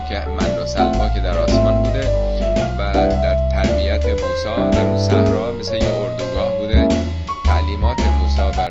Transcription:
Already playing: D2 F#5
0.26 A4
0.40 B1, kick, snare, hi-hat pedal, ride
0.45 D5
0.77 A3 C4 E4 F4 F#5, ride
0.93 A1, kick, ride
1.00 F5
1.32 D5, snare
1.48 G#1 A3 C4 E4 F4, kick, snare, hi-hat pedal, ride
1.52 E5
1.85 ride
1.89 D#5
2.02 G1, kick, ride
2.06 D5
2.40 E5, snare
2.56 B1, kick, snare, hi-hat pedal, ride
2.61 F5
2.94 G3 B3 D4 E4 F#5, ride
3.10 C2, kick, ride
3.15 E5
3.64 D2, kick, snare, hi-hat pedal, ride
3.68 D5
4.01 B4, ride
4.18 E2, kick, ride
4.22 C5
4.57 G3 B3 D4 E4 B4
4.72 G2 A4, kick, snare, hi-hat pedal, ride
5.10 G#3 A#3 C#4 E4 G#4, ride
5.26 F#2, kick, ride
5.30 A#4
5.67 C#5
5.81 A#2, kick, snare, hi-hat pedal, ride
5.86 D#5
6.19 C5, ride
6.35 F#2 C#5, kick
6.73 G#3 A#3 C#4 E4, kick
6.90 E2, kick, snare, hi-hat pedal, ride
7.27 C#6, muted upright bass stroke, ride
7.44 D#2 B5, kick, snare, ride
7.82 A#5, kick
7.98 C#2, kick, snare, hi-hat pedal, ride
8.02 G#5
8.36 F5, ride
8.53 B1, kick, ride
8.57 F#5

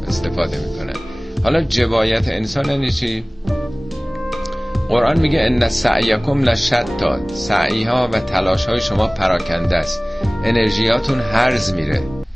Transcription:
Already playing: G#3 C#4 D#4 E4 A#4
0.07 F1 G3 C4 E4, kick, closed hi-hat
0.13 F4 A4
0.53 closed hi-hat
0.95 cross-stick, closed hi-hat
1.37 G1, kick, closed hi-hat
1.78 kick, closed hi-hat
2.20 kick, closed hi-hat
2.48 A1
2.64 cross-stick, closed hi-hat
2.89 kick
3.08 closed hi-hat
3.45 C2 G3 C4 D4, kick
3.49 D#4 A#4 D5, closed hi-hat
3.91 D2 C5, closed hi-hat
4.32 cross-stick, closed hi-hat
4.75 C2, kick, closed hi-hat
5.14 F1 G3 C4 D#4, kick, closed hi-hat
5.19 F4 A4
5.58 kick, closed hi-hat
6.02 A1, cross-stick, closed hi-hat
6.45 A1, kick, closed hi-hat
6.83 G3 C4 D4, closed hi-hat
6.87 A#1 F4 A#4
7.29 closed hi-hat
7.70 cross-stick, closed hi-hat
8.13 C2 D5, closed hi-hat
8.51 C#5, kick
8.55 D5, closed hi-hat
8.96 E5, kick, closed hi-hat
9.24 D2
9.40 D5, cross-stick, closed hi-hat
9.65 kick
9.83 closed hi-hat
10.21 G1 G3 A#3 D4, kick, closed hi-hat
10.25 F4 A#4
10.67 A1, closed hi-hat
11.08 D5, cross-stick, closed hi-hat
11.51 G1, closed hi-hat
11.90 C2 G3 C4 D4, kick, closed hi-hat
11.95 E4 A#4

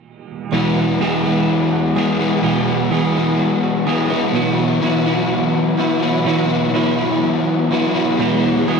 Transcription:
0.51 E2 B2 E3 F#3 G#3 B3 E4 G#4
0.78 B3
0.99 E2 B2 E3 G#3 B3 G#4
1.03 E4
1.24 E3 G#3 B3 E4 G#4
1.50 F#3
1.73 F#4
1.96 E3 G#3 B3 E4 G#4
2.19 E3 G#3 B3 E4 G#4
2.42 E2 B2 E3 F#3 G#3 B3 G#4
2.46 E4
2.68 B3
2.90 E2 B2 E3 G#3 B3 G#4
2.94 E4
3.14 E3 G#3 B3 E4 G#4
3.39 F#3
3.64 F#4
3.86 E3 G#3 B3 E4 G#4
4.10 E3 G#3 B3 E4 G#4
4.33 B2 E3 F#3 B3 E4 F#4
4.59 F#3
4.82 B2 E3 F#3 B3 E4 F#4
5.06 F#3 B3 E4 F#4
5.32 F#3
5.55 B3
5.77 E3 F#3 B3 E4 F#4
6.00 F#3 B3 E4 F#4
6.05 F#3
6.24 B2 E3 F#3 B3 E4 F#4
6.51 F#3
6.73 B2 E3 F#3 B3 E4 F#4
6.96 F#3 B3 E4 F#4
7.00 F#3
7.23 F#3
7.47 B3
7.70 E3 F#3 B3 E4 F#4
7.94 F#3 B3 E4 F#4
8.19 E2 B2 E3 F#3 G#3 B3 E4 F#4 G#4
8.44 B3
8.67 E2 B2 E3 G#3 B3 E4 G#4

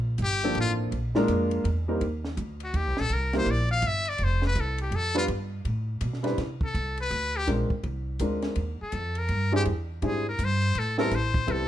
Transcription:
Already playing: A#1
0.18 G1, kick, hi-hat pedal, ride
0.23 G4
0.41 F3 A#3 C4 D4 A4, ride
0.55 A1, kick, ride
0.60 F4
0.91 A#1, kick, ride
1.15 G#3 A#3 D4 F4 A#4, snare
1.28 F2, kick, hi-hat pedal, ride
1.51 ride
1.64 E2, kick, ride
1.88 G3 A#3 C4 D#4 A#4
2.01 D#2, kick, ride
2.25 snare
2.37 D2, kick, hi-hat pedal, ride
2.60 F#4, ride
2.73 D#2 G4, kick, ride
2.87 C2
2.97 A#1 A4, snare
3.09 C2, kick, ride
3.14 A#4
3.33 G3 A#3 C4 E4 A#4, snare, ride
3.38 C5
3.46 A#1, kick, ride
3.51 D5
3.71 F5
3.82 G1, kick, hi-hat pedal, ride
3.87 E5
4.05 D5, ride
4.18 F1, kick, ride
4.24 C5
4.42 snare
4.47 B4
4.55 C2, kick, hi-hat pedal, ride
4.60 A4
4.78 G4, ride
4.91 F2, kick, ride
4.96 A4
5.14 G3 B3 D4 F4 B4
5.28 G2, kick, ride
5.65 A2, kick, ride
6.01 B2, kick, hi-hat pedal, ride
6.13 snare
6.23 G3 C4 D4 E4 B4, snare, ride
6.37 C3, kick, snare, ride
6.61 A4, kick
6.74 C2, kick, hi-hat pedal, ride
6.97 B4, ride
7.11 D2, kick, ride
7.37 G4
7.47 A#1 G#3 C4 D4 F4 A#4, kick, snare, ride
7.70 muted upright bass stroke, kick
7.83 C2, kick, ride
8.19 D2 G#3 C4 D4 F4 A#4, kick, hi-hat pedal, ride
8.42 snare, ride
8.56 D#2, kick, ride
8.82 A4, muted upright bass stroke
8.92 F2, kick, hi-hat pedal, ride
9.15 A#4, ride
9.29 G2, kick, ride
9.52 G3 C4 D4 E4 G4 G#4
9.65 E2, kick, ride
10.02 G#2 G3 C4 D4 E4 G#4, kick, ride
10.07 G#4
10.29 A#4
10.39 G2, kick, hi-hat pedal, ride
10.45 C5
10.62 ride
10.75 A2 A4, kick, ride
10.98 G3 B3 C4 E4 A4 A#4, snare
11.11 A1, kick, snare, hi-hat pedal, ride
11.15 C5
11.34 kick
11.47 C2 G3 B3 C4 E4 A4, kick, ride
11.52 A4

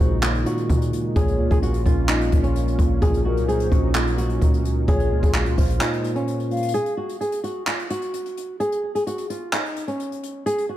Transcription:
Already playing: A#2 C#3 D#3 G#3 D#4 C5
0.00 A#1 D#4 F#4, kick, closed hi-hat
0.22 A#2 F4, clap, closed hi-hat
0.35 closed hi-hat
0.46 A#2 F#4, closed hi-hat
0.57 closed hi-hat
0.69 A#2, kick, closed hi-hat
0.81 closed hi-hat
0.93 A#2, closed hi-hat
1.16 A#1 A#2 A#3 C#4 F4 G#4 C#5, kick, closed hi-hat
1.28 closed hi-hat
1.39 C#2 A#2
1.51 A#1 G#4, kick, closed hi-hat
1.62 F#4, closed hi-hat
1.74 closed hi-hat
1.86 A#1 C#4 F4, kick, closed hi-hat
2.08 A#2 D#4, clap, closed hi-hat
2.21 closed hi-hat
2.32 A#1 A#2, kick, closed hi-hat
2.43 C#4, closed hi-hat
2.55 closed hi-hat
2.68 closed hi-hat
2.79 A#1 A#2, kick, closed hi-hat
3.02 A#1 A#2 F#3 A#3 D#4 G#4, kick, closed hi-hat
3.14 closed hi-hat
3.25 A#2 F#4 A#4
3.37 C2, closed hi-hat
3.48 G#4 C5, closed hi-hat
3.60 closed hi-hat
3.72 A#1 C#4 F#4, kick, closed hi-hat
3.95 A#2 F4, clap, closed hi-hat
4.07 closed hi-hat
4.18 A#2 F#4, closed hi-hat
4.30 closed hi-hat
4.41 C#2, kick, closed hi-hat
4.54 closed hi-hat
4.65 A#2, closed hi-hat
4.88 A#1 A#2 G#3 F4 G#4 C#5, kick, closed hi-hat
5.00 closed hi-hat
5.11 C#2 A#2
5.23 A#1 G#4, kick, closed hi-hat
5.34 F#4, clap, closed hi-hat
5.46 C#2, closed hi-hat
5.58 A#1 F4 C5, kick, closed hi-hat, open hi-hat
5.69 closed hi-hat
5.81 A#2 D#4, clap, closed hi-hat
5.93 closed hi-hat
6.04 A#2, closed hi-hat
6.15 C#4, closed hi-hat
6.27 closed hi-hat
6.40 closed hi-hat
6.51 A#2 F5, closed hi-hat
6.57 closed hi-hat
6.62 closed hi-hat
6.68 closed hi-hat
6.74 G#4, closed hi-hat
6.86 closed hi-hat
6.97 F#4
7.09 closed hi-hat
7.21 G#4, closed hi-hat
7.32 closed hi-hat
7.44 F#4, closed hi-hat
7.67 F4, clap, closed hi-hat
7.79 closed hi-hat
7.90 F#4, closed hi-hat
8.02 closed hi-hat
8.14 closed hi-hat
8.26 closed hi-hat
8.37 closed hi-hat
8.60 G#4, closed hi-hat
8.72 closed hi-hat
8.95 G#4, closed hi-hat
9.07 F#4, closed hi-hat
9.18 closed hi-hat
9.30 F4, closed hi-hat
9.53 D#4, clap, closed hi-hat
9.65 closed hi-hat
9.76 closed hi-hat
9.88 C#4, closed hi-hat
10.00 closed hi-hat
10.12 closed hi-hat
10.23 closed hi-hat
10.46 G#4, closed hi-hat
10.58 closed hi-hat
10.69 F#4

